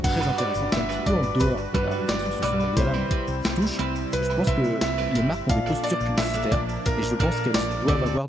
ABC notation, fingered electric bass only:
X:1
M:4/4
L:1/16
Q:1/4=88
K:G
V:1 name="Fingered electric bass" clef=bass
G,,,2 z G,,, G,,,2 G,,,2 G,,,2 G,,2 G,,,2 B,,,2 | C,,2 z C,, C,,2 C,,2 C,,2 C,2 C,,2 G,,,2 | _B,,,2 z B,,, B,,,2 B,,,2 B,,,2 _B,,2 B,,,2 D,,2 |]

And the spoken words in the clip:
est très intéressante, qui est un petit peu en dehors de la réflexion social media là, mais qui touche. Je pense que les marques ont des postures publicitaires et je pense qu'elles doivent avoir